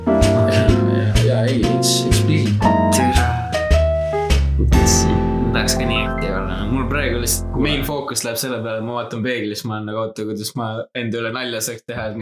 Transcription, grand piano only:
0.00 0.19 A#4 medium
0.06 0.65 G3 medium
0.06 0.65 A#3 medium
0.06 0.65 D4 medium
0.06 0.66 E4 medium
0.68 0.96 F#3 medium
0.68 0.97 A#3 medium
0.68 0.97 C4 medium
0.68 0.97 F4 medium
1.63 2.39 F#3 medium
1.63 2.39 A#3 medium
1.63 2.39 C4 soft
1.63 2.39 F4 medium
2.61 2.94 G#3 medium
2.61 2.95 A#3 medium
2.61 2.95 D#4 medium
2.61 2.95 E4 medium
2.61 2.64 A5 medium
2.65 2.98 A#5 medium
2.99 3.15 G#5 medium
3.17 3.52 F#5 medium
3.54 3.71 D#5 medium
3.73 4.10 E5 medium
4.13 4.24 G#4 medium
4.71 7.85 F2 medium
4.71 7.86 E3 medium
4.71 7.87 A3 medium
4.71 7.88 G4 medium
4.71 7.84 A5 medium
5.61 8.70 C5 soft
5.68 8.78 E5 soft
5.76 8.86 G5 soft
5.86 8.95 C6 soft
5.96 9.06 E6 soft
6.06 9.16 G6 soft
6.18 9.28 C7 soft

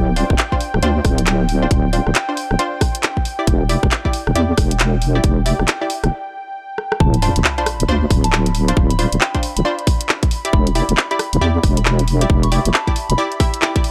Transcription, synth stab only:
0.16 0.28 D4 medium
0.16 0.28 F4 medium
0.16 0.28 C5 medium
0.52 0.59 D4 medium
0.52 0.59 F4 medium
0.52 0.59 C5 medium
0.83 1.59 D4 loud
0.83 1.59 F4 loud
0.83 1.59 C5 loud
1.62 1.75 D4 medium
1.62 1.75 F4 medium
1.62 1.75 C5 medium
1.93 2.04 D4 medium
1.93 2.04 F4 medium
1.93 2.04 C5 medium
2.29 2.36 D4 medium
2.29 2.36 F4 medium
2.29 2.36 C5 medium
2.59 3.24 D4 loud
2.59 3.24 F4 medium
2.59 3.24 C5 loud
3.39 3.52 E4 medium
3.39 3.52 G4 medium
3.39 3.52 D5 medium
3.69 3.81 E4 medium
3.69 3.81 G4 medium
3.69 3.81 D5 medium
4.05 4.12 E4 medium
4.05 4.12 G4 medium
4.05 4.12 D5 medium
4.35 5.12 E4 loud
4.35 5.12 G4 loud
4.35 5.12 D5 loud
5.15 5.28 E4 medium
5.15 5.28 G4 medium
5.15 5.28 D5 medium
5.46 5.57 E4 medium
5.46 5.57 G4 medium
5.46 5.57 D5 loud
5.81 5.88 E4 medium
5.81 5.88 G4 medium
5.81 5.88 D5 medium
7.22 7.34 D4 medium
7.22 7.34 F4 medium
7.22 7.34 C5 loud
7.58 7.65 D4 medium
7.58 7.65 F4 medium
7.58 7.65 C5 medium
7.88 8.65 D4 loud
7.88 8.65 F4 medium
7.88 8.65 C5 loud
8.68 8.81 D4 medium
8.68 8.81 F4 medium
8.68 8.81 C5 medium
8.99 9.10 D4 medium
8.99 9.10 F4 medium
8.99 9.10 C5 loud
9.35 9.41 D4 medium
9.35 9.41 F4 medium
9.35 9.41 C5 medium
9.65 10.30 D4 loud
9.65 10.30 F4 medium
9.65 10.30 C5 loud
10.45 10.58 E4 medium
10.45 10.58 G4 medium
10.45 10.58 D5 medium
10.75 10.87 E4 medium
10.75 10.87 G4 medium
10.75 10.87 D5 loud
11.11 11.18 E4 medium
11.11 11.18 G4 medium
11.11 11.18 D5 medium
11.41 12.18 E4 loud
11.41 12.18 G4 loud
11.41 12.18 D5 loud
12.21 12.34 E4 medium
12.21 12.34 G4 medium
12.21 12.34 D5 medium
12.52 12.63 E4 medium
12.52 12.63 G4 medium
12.52 12.63 D5 loud
12.87 12.94 E4 medium
12.87 12.94 G4 medium
12.87 12.94 D5 medium
13.18 13.38 E4 loud
13.18 13.38 G4 loud
13.18 13.38 D5 loud
13.40 13.60 E4 medium
13.40 13.60 G4 medium
13.40 13.60 E5 loud
13.62 13.73 E4 medium
13.62 13.73 G4 medium
13.62 13.73 D5 loud
13.76 13.88 E4 medium
13.76 13.88 G4 medium
13.76 13.88 D5 medium

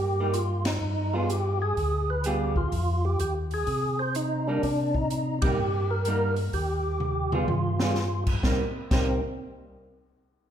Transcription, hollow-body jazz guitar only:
0.20 0.34 G3 medium
0.20 0.34 A#3 medium
0.20 0.35 D#4 medium
1.13 1.28 G3 medium
1.13 1.29 B3 medium
1.13 1.29 F4 medium
1.13 1.29 G#4 medium
2.26 2.54 G3 medium
2.26 2.54 B3 medium
2.26 2.54 F4 medium
2.26 2.54 G#4 medium
4.48 4.62 G3 medium
4.48 4.63 A#3 medium
4.48 4.63 D#4 medium
5.44 5.58 G3 medium
5.44 5.58 A#3 medium
5.44 5.58 D#4 medium
6.07 6.35 G3 medium
6.07 6.35 A#3 medium
6.07 6.35 D#4 medium
7.34 7.48 G3 medium
7.34 7.48 B3 medium
7.34 7.48 F4 medium
7.34 7.48 G#4 medium
7.82 7.96 G3 medium
7.82 7.96 B3 medium
7.82 7.96 F4 medium
7.82 7.96 G#4 medium
8.44 8.63 G3 medium
8.44 8.63 A#3 medium
8.44 8.63 D#4 medium
8.92 9.20 G3 medium
8.92 9.20 A#3 medium
8.92 9.21 D#4 medium

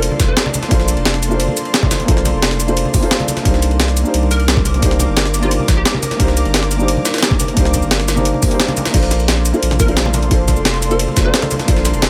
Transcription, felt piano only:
0.00 0.68 A#3 loud
0.00 0.69 D4 medium
0.00 0.71 F4 medium
0.00 0.73 A4 medium
0.00 0.74 C5 loud
0.68 1.27 A#3 medium
0.68 1.28 D4 medium
0.68 1.29 F4 medium
0.73 1.30 A4 medium
0.73 1.31 C5 loud
1.28 2.04 A#3 medium
1.28 2.05 D4 medium
1.28 2.06 F4 medium
1.33 2.07 A4 medium
1.33 2.08 C5 loud
2.05 2.65 A#3 loud
2.05 2.65 D4 medium
2.05 2.66 F4 medium
2.10 2.67 A4 medium
2.10 2.68 C5 loud
2.67 2.91 A#3 medium
2.67 2.92 D4 medium
2.67 2.92 F4 medium
2.67 2.93 A4 medium
2.67 2.93 C5 loud
2.92 2.98 A#3 medium
2.92 3.00 D4 medium
2.92 3.00 F4 medium
2.92 3.01 A4 medium
2.92 3.01 C5 medium
3.00 3.41 A#3 loud
3.00 3.42 D4 medium
3.00 3.43 F4 medium
3.04 3.44 A4 medium
3.04 3.45 C5 loud
3.42 4.01 A#3 loud
3.42 4.02 D4 medium
3.42 4.03 D#4 medium
3.47 4.04 G4 medium
3.47 4.05 C5 loud
4.02 4.78 A#3 medium
4.02 4.79 D4 medium
4.02 4.80 D#4 medium
4.07 4.81 G4 medium
4.07 4.82 C5 loud
4.79 5.38 A#3 loud
4.79 5.39 D4 medium
4.79 5.40 D#4 medium
4.84 5.41 G4 medium
4.84 5.42 C5 loud
5.39 6.15 A#3 medium
5.39 6.17 D4 medium
5.39 6.18 D#4 medium
5.44 6.18 G4 medium
5.44 6.19 C5 loud
6.17 6.75 A#3 loud
6.17 6.77 D4 medium
6.17 6.78 D#4 medium
6.21 6.78 G4 medium
6.21 6.79 C5 loud
6.77 7.52 A#3 medium
6.77 7.54 D4 medium
6.77 7.55 D#4 medium
6.81 7.56 G4 medium
6.81 7.56 C5 loud
7.54 8.13 A#3 medium
7.54 8.14 D4 medium
7.54 8.15 D#4 medium
7.58 8.15 G4 medium
7.58 8.16 C5 loud
8.15 8.39 A#3 medium
8.15 8.40 D4 medium
8.15 8.41 D#4 medium
8.15 8.41 G4 medium
8.15 8.42 C5 loud
8.41 8.46 A#3 medium
8.41 8.48 D4 medium
8.41 8.49 D#4 medium
8.41 8.49 G4 medium
8.41 8.50 C5 medium
8.48 8.89 A#3 loud
8.48 8.91 D4 medium
8.48 8.92 D#4 medium
8.53 8.93 G4 medium
8.53 8.93 C5 loud
8.91 9.50 A#3 medium
8.91 9.51 D4 medium
8.91 9.52 F4 medium
8.95 9.53 A4 medium
8.95 9.53 C5 loud
9.52 9.77 A#3 medium
9.52 9.77 D4 medium
9.52 9.78 F4 medium
9.52 9.78 A4 medium
9.52 9.79 C5 loud
9.78 9.84 A#3 medium
9.78 9.85 D4 medium
9.78 9.86 F4 medium
9.78 9.86 A4 medium
9.78 9.87 C5 medium
9.85 10.27 A#3 loud
9.85 10.28 D4 medium
9.85 10.29 F4 medium
9.90 10.30 A4 medium
9.90 10.31 C5 loud
10.28 10.88 A#3 medium
10.28 10.88 D4 medium
10.28 10.89 F4 medium
10.33 10.90 A4 medium
10.33 10.91 C5 loud
10.89 11.14 A#3 medium
10.89 11.14 D4 medium
10.89 11.15 F4 medium
10.89 11.15 A4 medium
10.89 11.16 C5 loud
11.15 11.21 A#3 medium
11.15 11.22 D4 medium
11.15 11.23 F4 medium
11.15 11.24 A4 medium
11.15 11.24 C5 medium
11.22 11.63 A#3 loud
11.22 11.65 D4 medium
11.22 11.66 F4 medium
11.27 11.67 A4 medium
11.27 11.68 C5 loud
11.65 12.10 A#3 loud
11.65 12.10 D4 medium
11.65 12.10 F4 medium
11.70 12.10 A4 medium
11.70 12.10 C5 loud

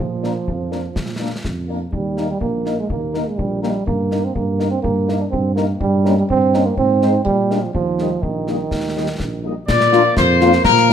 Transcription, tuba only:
0.00 0.40 A#2 soft
0.48 0.88 F2 soft
0.96 1.36 A#2 soft
1.44 1.85 F2 soft
1.93 2.33 D#2 soft
2.41 2.82 A#1 soft
2.90 3.25 D#2 soft
3.38 3.79 A#1 soft
3.87 4.27 G2 soft
4.36 4.76 G2 medium
4.84 5.24 G2 medium
5.32 5.73 G2 medium
5.82 6.22 G2 medium
6.30 6.70 G2 medium
6.78 7.19 G#2 medium
7.27 7.67 A#2 medium
7.75 8.15 D#2 soft
8.23 8.64 A#1 soft
8.71 9.12 D#2 soft
9.21 9.57 A#1 soft
9.69 10.09 A#2 medium
10.18 10.58 F2 medium
10.66 10.92 A#2 medium

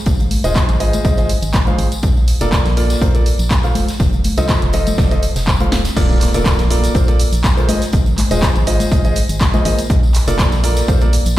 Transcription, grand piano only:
0.44 0.77 G#3 medium
0.44 0.77 F4 medium
0.44 0.77 G#4 medium
0.44 0.77 C5 medium
0.44 0.77 D#5 medium
0.80 1.02 G#3 medium
0.80 1.02 F4 medium
0.80 1.02 G#4 medium
0.80 1.02 C5 medium
0.80 1.02 D#5 medium
1.05 1.16 G#3 medium
1.05 1.16 F4 medium
1.05 1.16 G#4 medium
1.05 1.16 C5 medium
1.05 1.16 D#5 medium
1.18 1.29 G#3 medium
1.18 1.29 F4 medium
1.18 1.29 G#4 medium
1.18 1.29 C5 medium
1.18 1.29 D#5 medium
1.67 1.86 G#3 medium
1.67 1.86 F4 medium
1.67 1.86 G#4 medium
1.67 1.86 C5 medium
1.67 1.86 F5 medium
2.41 2.74 A#3 medium
2.41 2.74 F4 medium
2.41 2.74 A4 medium
2.41 2.74 A#4 medium
2.41 2.74 D5 medium
2.77 2.99 A#3 medium
2.77 2.99 F4 medium
2.77 2.99 A4 medium
2.77 2.99 A#4 medium
2.77 2.99 D5 medium
3.02 3.13 A#3 medium
3.02 3.13 F4 medium
3.02 3.13 A4 medium
3.02 3.13 A#4 medium
3.02 3.13 C5 medium
3.15 3.26 A#3 medium
3.15 3.26 F4 medium
3.15 3.26 A4 medium
3.15 3.26 A#4 medium
3.15 3.26 D5 medium
3.64 3.82 F3 medium
3.64 3.82 F4 medium
3.64 3.82 A4 medium
3.64 3.82 C5 medium
3.64 3.82 F5 medium
4.38 4.71 F3 medium
4.38 4.71 F4 medium
4.38 4.71 A4 medium
4.38 4.71 C5 medium
4.38 4.71 D#5 medium
4.74 4.95 F3 medium
4.74 4.95 F4 medium
4.74 4.95 A4 medium
4.74 4.95 C5 medium
4.74 4.95 D#5 medium
4.98 5.09 F3 medium
4.98 5.09 F4 medium
4.98 5.09 A4 medium
4.98 5.09 C5 medium
4.98 5.09 D5 medium
5.11 5.22 F3 medium
5.11 5.22 F4 medium
5.11 5.22 A4 medium
5.11 5.22 C5 medium
5.11 5.22 D#5 medium
5.61 5.79 F3 medium
5.61 5.79 F4 medium
5.61 5.79 A4 medium
5.61 5.79 C5 medium
5.61 5.79 F5 medium
5.97 6.29 A#3 medium
5.97 6.29 F4 medium
5.97 6.29 A4 medium
5.97 6.29 A#4 medium
5.97 6.29 D5 loud
6.34 6.68 A#3 medium
6.34 6.68 F4 medium
6.34 6.68 A4 medium
6.34 6.68 A#4 medium
6.34 6.68 D5 medium
6.70 6.92 A#3 medium
6.70 6.92 F4 medium
6.70 6.92 A4 medium
6.70 6.92 A#4 medium
6.70 6.92 D5 medium
6.95 7.06 A#3 medium
6.95 7.06 F4 medium
6.95 7.06 A4 medium
6.95 7.06 A#4 medium
6.95 7.06 C5 medium
7.08 7.19 A#3 medium
7.08 7.19 F4 medium
7.08 7.19 A4 medium
7.08 7.19 A#4 medium
7.08 7.19 D5 medium
7.57 7.67 G#3 medium
7.57 7.67 F4 medium
7.57 7.67 A4 medium
7.57 7.67 A#4 medium
7.57 7.67 C5 medium
7.69 7.81 G#3 medium
7.69 7.81 F4 medium
7.69 7.81 G#4 medium
7.69 7.81 C5 medium
7.69 7.81 D#5 medium
8.31 8.64 G#3 medium
8.31 8.64 F4 medium
8.31 8.64 G#4 medium
8.31 8.64 C5 medium
8.31 8.64 D#5 medium
8.67 8.89 G#3 medium
8.67 8.89 F4 medium
8.67 8.89 G#4 medium
8.67 8.89 C5 medium
8.67 8.89 D#5 medium
8.92 9.03 G#3 medium
8.92 9.03 F4 medium
8.92 9.03 G#4 medium
8.92 9.03 D#5 medium
9.05 9.16 G#3 medium
9.05 9.16 F4 medium
9.05 9.16 G#4 medium
9.05 9.16 C5 medium
9.05 9.16 D#5 medium
9.54 9.64 G#3 medium
9.54 9.64 F4 medium
9.54 9.64 G#4 medium
9.54 9.64 C5 medium
9.54 9.64 D#5 medium
9.65 9.78 A#3 medium
9.65 9.78 F4 medium
9.65 9.78 G#4 medium
9.65 9.78 C5 medium
9.65 9.78 D#5 medium
10.28 10.61 A#3 medium
10.28 10.61 F4 medium
10.28 10.61 A4 medium
10.28 10.61 A#4 medium
10.28 10.61 D5 loud
10.64 10.86 A#3 medium
10.64 10.86 F4 medium
10.64 10.86 A4 medium
10.64 10.86 A#4 medium
10.64 10.86 D5 medium
10.88 10.99 A#3 medium
10.88 10.99 F4 medium
10.88 10.99 A4 medium
10.88 10.99 A#4 medium
10.88 10.99 C5 medium
11.01 11.12 A#3 medium
11.01 11.12 F4 medium
11.01 11.12 A4 medium
11.01 11.12 A#4 medium
11.01 11.12 D5 medium

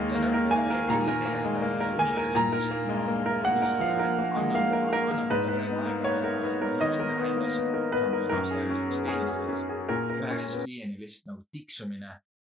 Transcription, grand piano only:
0.00 0.85 D#2 medium
0.00 0.15 G#3 medium
0.00 0.15 A#3 medium
0.00 0.34 A#4 medium
0.00 0.48 F5 medium
0.15 0.44 A#3 medium
0.34 0.63 A#4 medium
0.51 0.81 A#3 medium
0.51 0.86 G#5 medium
0.70 1.00 A#4 medium
0.89 1.18 A#2 medium
0.89 1.96 A#5 medium
1.08 1.37 A#4 medium
1.25 1.55 A#3 medium
1.45 1.63 G#3 medium
1.62 1.92 A#3 medium
1.80 2.10 A#4 medium
1.99 2.28 A#3 medium
1.99 2.33 G#5 loud
2.17 2.35 A#4 medium
2.35 3.77 A#2 medium
2.35 3.41 A#5 loud
2.53 2.82 A#4 medium
2.71 3.00 A#3 medium
2.89 3.08 G#3 soft
3.08 3.37 A#3 medium
3.26 3.55 A#4 medium
3.44 3.74 A#3 medium
3.44 3.79 F#5 medium
3.62 3.92 A#4 medium
3.80 4.10 F3 medium
3.80 4.51 F5 medium
3.99 4.29 A#4 medium
4.19 4.48 A#3 medium
4.36 4.55 G#3 soft
4.55 4.85 A#3 medium
4.55 4.90 F5 medium
4.73 4.91 A#4 medium
4.93 5.23 A#3 medium
4.93 5.10 A#4 medium
5.11 5.30 A#4 medium
5.30 6.77 G#2 medium
5.30 5.47 B4 medium
5.48 5.78 B4 medium
5.67 5.97 B3 soft
5.86 6.05 A#3 soft
6.04 6.35 B3 soft
6.04 6.76 C#5 medium
6.24 6.54 A#4 soft
6.43 6.73 B3 soft
6.62 6.92 A#4 soft
6.81 7.11 D#3 soft
6.81 7.90 D#5 medium
7.00 7.30 A#4 soft
7.19 7.49 B3 soft
7.37 7.56 A#3 soft
7.56 7.86 B3 soft
7.74 8.05 A#4 soft
7.92 8.24 B3 soft
7.92 8.29 B4 medium
8.13 8.28 A#4 soft
8.30 9.85 F#2 medium
8.30 9.04 A#4 medium
8.51 8.82 G#4 soft
8.70 9.02 C#4 soft
8.90 9.09 B3 soft
9.08 9.41 C#4 soft
9.08 9.27 G#4 medium
9.28 9.61 G#4 soft
9.49 9.81 C#4 soft
9.69 9.90 G#4 soft
9.89 10.66 A#2 soft
9.89 10.08 A#4 medium
10.10 10.43 A#4 soft
10.31 10.64 C#4 soft
10.52 10.66 B3 soft

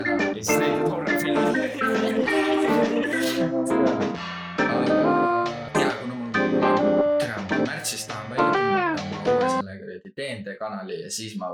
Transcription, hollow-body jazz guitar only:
0.48 1.04 D#3 medium
0.48 1.04 A3 medium
0.48 1.04 D4 medium
1.35 1.49 D#3 medium
1.35 1.49 A3 medium
1.35 1.50 D4 medium
2.67 2.81 D#3 medium
2.67 2.81 A3 medium
2.67 2.82 D4 medium
3.70 4.14 G#3 medium
3.70 4.14 A#3 soft
3.70 4.14 E4 medium
5.75 5.88 G#3 medium
5.75 5.89 D4 medium
5.75 5.89 G4 medium
6.62 6.76 G#3 medium
6.62 6.76 D4 medium
6.62 6.76 G4 medium
8.38 8.51 D#3 medium
8.38 8.52 A3 medium
8.38 8.52 D4 medium

